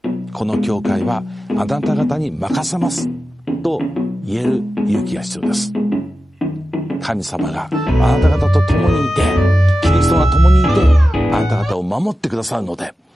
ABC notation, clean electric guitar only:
X:1
M:4/4
L:1/8
Q:"Swing" 1/4=122
K:Bmix
V:1 name="Clean electric guitar" clef=bass
[B,,F,]2 [B,,G,] [B,,G,] [B,,F,]2 [B,,G,] [B,,G,] | [E,,B,,]2 [E,,C,] [E,,C,] [E,,B,,]2 [E,,C,] [E,,C,] | [B,,F,]2 [B,,G,] [B,,G,] [B,,F,]2 [B,,G,] [B,,G,] | [F,,C,]2 [F,,D,] [F,,D,] [F,,C,]2 [F,,D,] [F,,D,] |
[B,,F,A,D] z2 [B,,F,A,D] z [B,,F,A,D] z2 | [E,B,=DG] z2 [E,B,DG] z [E,B,DG] z2 |]